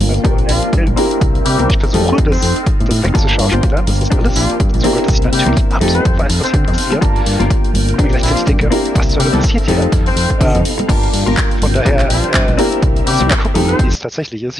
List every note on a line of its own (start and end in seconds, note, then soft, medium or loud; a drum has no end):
0.00 0.18 G1 medium
0.00 0.20 A#3 medium
0.00 1.91 A#3 medium
0.00 0.20 D4 medium
0.00 0.21 F4 medium
0.00 0.24 F4 medium
0.00 0.96 G5 medium
0.00 0.21 A5 medium
0.00 open hi-hat loud
0.00 low conga medium
0.14 closed hi-hat soft
0.14 tambourine medium
0.24 0.42 A#1 medium
0.24 0.93 C4 medium
0.24 0.38 D4 medium
0.24 0.93 D4 medium
0.24 0.97 D4 medium
0.24 0.93 F4 medium
0.24 0.38 G4 medium
0.24 0.93 G4 medium
0.24 0.39 A#4 medium
0.24 kick loud
0.24 closed hi-hat medium
0.38 closed hi-hat soft
0.48 0.58 A#1 medium
0.48 0.71 F3 medium
0.48 0.71 F4 medium
0.48 muted clean electric guitar stroke soft
0.48 open hi-hat loud
0.62 muted fingered electric bass stroke soft
0.62 closed hi-hat soft
0.62 tambourine medium
0.73 0.82 G2 medium
0.73 kick loud
0.73 closed hi-hat medium
0.86 0.94 A#1 loud
0.86 muted clean electric guitar stroke soft
0.86 closed hi-hat soft
0.86 tambourine soft
0.86 low conga loud
0.96 1.89 A#3 medium
0.96 1.45 C4 medium
0.96 1.93 C4 medium
0.96 1.90 D4 medium
0.96 1.46 E4 medium
0.96 1.90 E4 medium
0.96 1.90 G4 medium
0.96 1.46 A#4 loud
0.96 1.93 E5 medium
0.96 open hi-hat loud
0.96 high conga medium
1.11 closed hi-hat soft
1.11 tambourine medium
1.21 1.39 C2 loud
1.21 kick loud
1.21 closed hi-hat medium
1.35 closed hi-hat soft
1.35 tambourine soft
1.46 1.55 C3 medium
1.46 1.68 G3 medium
1.46 1.68 G4 medium
1.46 open hi-hat loud
1.58 1.67 C2 medium
1.58 1.88 C4 medium
1.58 1.89 E4 medium
1.58 1.89 A#4 medium
1.58 closed hi-hat soft
1.58 tambourine medium
1.58 high conga medium
1.58 low conga medium
1.70 kick loud
1.70 closed hi-hat medium
1.83 closed hi-hat soft
1.83 tambourine soft
1.93 2.12 F2 medium
1.93 3.11 A3 medium
1.93 3.11 C4 medium
1.93 2.34 D#4 medium
1.93 3.14 D#4 medium
1.93 3.11 D#4 medium
1.93 2.34 F4 medium
1.93 3.11 G4 loud
1.93 3.14 A4 medium
1.93 2.34 A4 loud
1.93 3.14 F5 medium
1.93 open hi-hat loud
1.93 low conga medium
2.07 closed hi-hat soft
2.07 tambourine medium
2.18 2.36 F2 medium
2.18 kick loud
2.18 closed hi-hat medium
2.32 2.67 C4 medium
2.32 2.67 C5 medium
2.32 closed hi-hat soft
2.41 2.52 F2 medium
2.41 muted clean electric guitar stroke soft
2.41 open hi-hat loud
2.56 closed hi-hat soft
2.56 tambourine medium
2.66 kick loud
2.66 closed hi-hat medium
2.79 2.88 A2 medium
2.79 muted clean electric guitar stroke soft
2.79 closed hi-hat soft
2.79 tambourine soft
2.79 high conga medium
2.91 3.00 A2 medium
2.91 open hi-hat loud
3.03 3.12 F1 loud
3.03 muted clean electric guitar stroke medium
3.03 closed hi-hat soft
3.03 tambourine medium
3.03 high conga medium
3.03 low conga medium
3.14 4.07 A#3 medium
3.14 5.78 A#3 medium
3.14 4.08 D4 medium
3.14 3.33 F4 loud
3.14 4.11 F4 medium
3.14 4.08 F4 medium
3.14 3.34 G4 loud
3.14 3.34 A#4 loud
3.14 4.83 G5 medium
3.14 4.08 A5 medium
3.14 kick loud
3.14 closed hi-hat medium
3.28 closed hi-hat soft
3.28 tambourine soft
3.39 3.49 G2 medium
3.39 open hi-hat loud
3.52 3.60 G1 medium
3.52 3.82 F4 medium
3.52 3.82 G4 medium
3.52 3.83 C5 medium
3.52 closed hi-hat soft
3.52 tambourine medium
3.52 high conga medium
3.52 low conga medium
3.63 kick loud
3.63 closed hi-hat medium
3.77 closed hi-hat soft
3.77 tambourine soft
3.87 4.05 G1 medium
3.87 open hi-hat loud
3.87 low conga medium
4.01 closed hi-hat soft
4.01 tambourine medium
4.10 4.29 A#1 medium
4.10 4.80 C4 medium
4.10 4.25 D4 medium
4.10 4.80 D4 medium
4.10 4.83 D4 medium
4.10 4.80 F4 medium
4.10 4.25 G4 medium
4.10 4.80 G4 medium
4.10 4.26 A#4 medium
4.10 kick loud
4.10 closed hi-hat medium
4.25 closed hi-hat soft
4.25 tambourine soft
4.35 4.45 A#1 medium
4.35 4.58 F3 medium
4.35 4.58 F4 medium
4.35 muted clean electric guitar stroke soft
4.35 open hi-hat loud
4.49 muted fingered electric bass stroke soft
4.49 closed hi-hat soft
4.49 tambourine medium
4.60 4.69 G2 medium
4.60 kick loud
4.60 closed hi-hat medium
4.73 4.81 A#1 loud
4.73 muted clean electric guitar stroke soft
4.73 closed hi-hat soft
4.73 tambourine soft
4.73 low conga medium
4.83 5.77 A#3 medium
4.83 5.32 C4 medium
4.83 5.80 C4 medium
4.83 5.77 D4 medium
4.83 5.33 E4 medium
4.83 5.77 E4 medium
4.83 5.77 G4 medium
4.83 5.33 A#4 loud
4.83 5.80 E5 medium
4.83 open hi-hat loud
4.83 high conga medium
4.98 closed hi-hat soft
4.98 tambourine medium
5.08 5.26 C2 medium
5.08 kick loud
5.08 closed hi-hat medium
5.22 closed hi-hat soft
5.22 tambourine soft
5.33 5.42 C3 medium
5.33 5.55 G3 medium
5.33 5.55 G4 medium
5.33 open hi-hat loud
5.46 5.53 C2 medium
5.46 5.75 C4 medium
5.46 5.76 E4 medium
5.46 5.76 A#4 medium
5.46 closed hi-hat soft
5.46 tambourine medium
5.46 high conga medium
5.46 low conga medium
5.57 kick loud
5.57 closed hi-hat medium
5.57 tambourine medium
5.70 closed hi-hat soft
5.70 tambourine soft
5.80 5.99 F2 loud
5.80 6.98 A3 medium
5.80 6.98 C4 medium
5.80 6.21 D#4 medium
5.80 7.01 D#4 medium
5.80 6.98 D#4 medium
5.80 6.21 F4 medium
5.80 6.98 G4 loud
5.80 7.01 A4 medium
5.80 6.22 A4 loud
5.80 7.01 F5 medium
5.80 open hi-hat loud
5.80 low conga medium
5.95 6.16 C4 medium
5.95 6.16 C5 medium
5.95 closed hi-hat soft
5.95 tambourine medium
6.05 6.23 F2 medium
6.05 kick loud
6.05 closed hi-hat medium
6.19 closed hi-hat soft
6.19 tambourine soft
6.29 6.39 F2 medium
6.29 muted clean electric guitar stroke soft
6.29 open hi-hat loud
6.43 6.92 C4 medium
6.43 6.92 C5 medium
6.43 muted fingered electric bass stroke soft
6.43 closed hi-hat soft
6.43 tambourine medium
6.54 6.63 D3 medium
6.54 kick loud
6.54 closed hi-hat medium
6.67 6.74 F2 loud
6.67 muted clean electric guitar stroke soft
6.67 closed hi-hat soft
6.67 tambourine soft
6.67 high conga medium
6.78 open hi-hat loud
6.91 muted clean electric guitar stroke medium
6.91 closed hi-hat soft
6.91 tambourine medium
6.91 high conga medium
6.91 low conga medium
7.01 7.20 G1 medium
7.01 7.94 A#3 medium
7.01 9.66 A#3 medium
7.01 7.95 D4 medium
7.01 7.21 F4 loud
7.01 7.98 F4 medium
7.01 7.95 F4 medium
7.01 7.21 G4 loud
7.01 7.22 A#4 loud
7.01 8.70 G5 medium
7.01 7.95 A5 medium
7.01 kick loud
7.01 closed hi-hat medium
7.16 closed hi-hat soft
7.16 tambourine soft
7.26 7.36 G2 medium
7.26 open hi-hat loud
7.39 7.47 G1 loud
7.39 7.69 F4 medium
7.39 7.70 G4 medium
7.39 7.70 A#4 medium
7.39 closed hi-hat soft
7.39 tambourine medium
7.39 high conga medium
7.39 low conga medium
7.50 kick loud
7.50 closed hi-hat medium
7.50 tambourine medium
7.64 closed hi-hat soft
7.64 tambourine soft
7.74 7.92 G1 medium
7.74 open hi-hat loud
7.74 low conga medium
7.88 closed hi-hat soft
7.88 tambourine medium
7.98 8.16 A#1 medium
7.98 8.67 C4 medium
7.98 8.12 D4 medium
7.98 8.71 D4 medium
7.98 8.67 D4 medium
7.98 8.67 F4 medium
7.98 8.13 G4 medium
7.98 8.68 G4 medium
7.98 8.13 A#4 medium
7.98 kick loud
7.98 closed hi-hat medium
8.12 closed hi-hat soft
8.12 tambourine soft
8.22 8.32 A#1 medium
8.22 8.45 F3 medium
8.22 8.45 F4 medium
8.22 muted clean electric guitar stroke soft
8.22 open hi-hat loud
8.37 muted fingered electric bass stroke soft
8.37 closed hi-hat soft
8.37 tambourine medium
8.47 8.56 G2 medium
8.47 kick loud
8.47 closed hi-hat medium
8.60 8.68 A#1 loud
8.60 muted clean electric guitar stroke soft
8.60 closed hi-hat soft
8.60 tambourine soft
8.60 low conga medium
8.70 9.64 A#3 medium
8.70 9.19 C4 medium
8.70 9.67 C4 medium
8.70 9.64 D4 medium
8.70 9.20 E4 medium
8.70 9.64 E4 medium
8.70 9.65 G4 medium
8.70 9.20 A#4 loud
8.70 9.67 E5 medium
8.70 open hi-hat loud
8.70 high conga medium
8.85 closed hi-hat soft
8.85 tambourine medium
8.95 9.13 C2 loud
8.95 kick loud
8.95 closed hi-hat loud
9.09 closed hi-hat soft
9.09 tambourine soft
9.19 9.29 C3 medium
9.19 9.42 G3 medium
9.19 9.42 G4 medium
9.19 open hi-hat loud
9.33 9.41 C2 medium
9.33 9.63 C4 medium
9.33 9.63 E4 medium
9.33 9.63 A4 medium
9.33 closed hi-hat soft
9.33 tambourine medium
9.33 high conga medium
9.33 low conga medium
9.44 kick loud
9.44 closed hi-hat medium
9.44 tambourine medium
9.57 closed hi-hat soft
9.57 tambourine soft
9.67 9.86 F2 medium
9.67 10.85 A3 medium
9.67 10.85 C4 medium
9.67 10.08 D#4 medium
9.67 10.88 D#4 medium
9.67 10.85 D#4 medium
9.67 10.08 F4 medium
9.67 10.85 G4 loud
9.67 10.88 A4 medium
9.67 10.09 A4 loud
9.67 10.88 F5 medium
9.67 open hi-hat loud
9.67 low conga medium
9.82 closed hi-hat soft
9.82 tambourine medium
9.92 10.10 F2 medium
9.92 kick loud
9.92 closed hi-hat loud
10.06 10.41 C4 medium
10.06 10.41 C5 medium
10.06 open hi-hat medium
10.06 tambourine soft
10.16 10.26 F2 medium
10.16 muted clean electric guitar stroke soft
10.16 open hi-hat loud
10.30 muted fingered electric bass stroke soft
10.30 kick medium
10.30 closed hi-hat soft
10.30 tambourine medium
10.41 10.50 D3 medium
10.41 kick loud
10.41 closed hi-hat medium
10.41 tambourine medium
10.54 10.62 F2 loud
10.54 muted clean electric guitar stroke soft
10.54 closed hi-hat soft
10.54 tambourine soft
10.54 high conga medium
10.65 open hi-hat loud
10.78 muted clean electric guitar stroke medium
10.78 closed hi-hat soft
10.78 tambourine medium
10.78 high conga medium
10.78 low conga medium
10.88 11.07 G1 medium
10.88 11.81 A#3 medium
10.88 11.85 A#3 medium
10.88 11.82 D4 medium
10.88 11.08 F4 loud
10.88 11.85 F4 medium
10.88 11.82 F4 medium
10.88 11.08 G4 loud
10.88 11.09 A#4 loud
10.88 12.57 G5 medium
10.88 11.82 A5 medium
10.88 kick loud
10.88 closed hi-hat medium
10.88 crash medium
11.03 closed hi-hat soft
11.03 tambourine soft
11.13 11.23 G2 medium
11.13 open hi-hat loud
11.26 11.34 G1 medium
11.26 11.56 F4 medium
11.26 11.57 G4 medium
11.26 11.57 A#4 medium
11.26 closed hi-hat soft
11.26 tambourine medium
11.26 high conga loud
11.26 low conga loud
11.37 kick loud
11.37 clap loud
11.37 closed hi-hat medium
11.51 closed hi-hat soft
11.51 tambourine soft
11.62 11.79 G1 medium
11.62 open hi-hat loud
11.62 low conga loud
11.76 closed hi-hat soft
11.76 tambourine medium
11.85 12.03 A#1 medium
11.85 12.54 C4 medium
11.85 11.99 D4 medium
11.85 12.54 D4 medium
11.85 12.58 D4 medium
11.85 12.54 F4 medium
11.85 12.00 G4 medium
11.85 12.55 G4 medium
11.85 13.54 A#4 medium
11.85 12.00 A#4 medium
11.85 kick loud
11.85 closed hi-hat loud
11.99 clap soft
11.99 closed hi-hat soft
11.99 tambourine soft
12.09 12.19 A#1 medium
12.09 12.32 F3 medium
12.09 12.32 F4 medium
12.09 muted clean electric guitar stroke soft
12.09 open hi-hat loud
12.24 muted fingered electric bass stroke soft
12.24 closed hi-hat soft
12.24 tambourine medium
12.34 12.44 G2 medium
12.34 kick loud
12.34 clap loud
12.34 closed hi-hat loud
12.47 12.55 A#1 loud
12.47 muted clean electric guitar stroke soft
12.47 closed hi-hat soft
12.47 tambourine soft
12.47 low conga medium
12.57 13.51 A#3 medium
12.57 13.06 C4 medium
12.57 13.54 C4 medium
12.57 13.51 D4 medium
12.57 13.07 E4 medium
12.57 13.51 E4 medium
12.57 13.51 G4 medium
12.57 13.07 A#4 loud
12.57 13.54 E5 medium
12.57 open hi-hat loud
12.57 high conga medium
12.72 closed hi-hat soft
12.72 tambourine medium
12.82 13.00 C2 loud
12.82 kick loud
12.82 closed hi-hat medium
12.96 closed hi-hat soft
12.96 tambourine soft
13.07 13.16 C3 medium
13.07 13.29 G3 medium
13.07 13.29 G4 medium
13.07 open hi-hat loud
13.20 13.28 C2 medium
13.20 13.50 C4 medium
13.20 13.50 E4 medium
13.20 13.51 G4 medium
13.20 closed hi-hat soft
13.20 tambourine medium
13.20 high conga medium
13.20 low conga medium
13.31 kick loud
13.31 clap loud
13.31 closed hi-hat medium
13.45 closed hi-hat soft
13.45 tambourine soft
13.54 13.73 F2 medium
13.54 13.95 A3 medium
13.54 13.95 C4 medium
13.54 13.95 D#4 loud
13.54 13.95 D#4 medium
13.54 13.95 F4 medium
13.54 13.95 G4 loud
13.54 13.95 A4 medium
13.54 13.95 A4 loud
13.54 13.95 F5 medium
13.54 open hi-hat loud
13.54 low conga medium
13.69 13.90 C4 medium
13.69 13.90 C5 medium
13.69 closed hi-hat soft
13.69 tambourine medium
13.79 13.95 F2 medium
13.79 kick loud
13.79 closed hi-hat medium